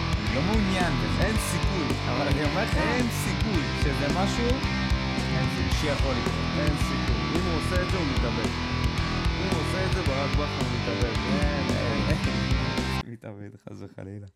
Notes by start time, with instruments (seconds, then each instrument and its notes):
Already playing: distorted electric guitar E2 B2 E3
0.00 picked electric bass E1
0.13 kick
0.26 picked electric bass E1, distorted electric guitar E2 B2 E3, kick, china
0.54 picked electric bass E1, kick
0.80 picked electric bass E1, snare, china
1.08 picked electric bass F#1
1.22 kick
1.35 picked electric bass G1, distorted electric guitar G2 D3 G3, kick, china
1.63 picked electric bass G1, kick
1.90 picked electric bass G1, snare, china
2.18 picked electric bass G2
2.31 kick
2.44 picked electric bass D2, distorted electric guitar G2 D3 G3, kick, china
2.72 picked electric bass E2, kick
2.99 picked electric bass G1, snare, china
3.26 picked electric bass B1
3.41 kick
3.53 picked electric bass C2, distorted electric guitar C3 G3 C4, kick, china
3.81 picked electric bass A1, kick
4.09 picked electric bass C2, snare, china
4.36 picked electric bass C2
4.50 kick
4.62 picked electric bass C2, distorted electric guitar C3 G3 C4, kick, china
4.90 picked electric bass C2, kick
5.17 picked electric bass C2, snare
5.31 high tom
5.44 picked electric bass F#2, mid tom
5.58 floor tom
5.71 picked electric bass E1, distorted electric guitar E2 B2 E3, kick, china, crash
5.99 picked electric bass E1, kick
6.26 picked electric bass E1, snare, china
6.54 picked electric bass E2
6.67 kick
6.79 picked electric bass B1, distorted electric guitar E2 B2 E3, kick, china
7.08 picked electric bass D2, kick
7.35 picked electric bass E1, snare, china
7.63 picked electric bass E1
7.76 kick
7.89 picked electric bass E1, distorted electric guitar E2 B2 E3, kick, china
8.17 picked electric bass D2, kick
8.43 picked electric bass E1, snare, china
8.71 picked electric bass E1
8.84 kick
8.96 picked electric bass E1, distorted electric guitar E2 B2 E3, kick, china
9.25 picked electric bass E1, kick
9.51 picked electric bass E1, snare, china
9.79 picked electric bass F#1
9.93 kick
10.05 picked electric bass G1, distorted electric guitar G2 D3 G3, kick, china
10.33 picked electric bass G1, kick
10.60 picked electric bass G1, snare, china
10.87 picked electric bass G2
11.02 kick
11.15 picked electric bass D2, distorted electric guitar G2 D3 G3, kick, china
11.42 picked electric bass E2, kick
11.69 picked electric bass G1, snare, china
11.97 picked electric bass B1
12.10 kick
12.23 picked electric bass C2, distorted electric guitar C3 G3 C4, kick, china
12.51 picked electric bass A1, kick
12.78 picked electric bass C2, snare, china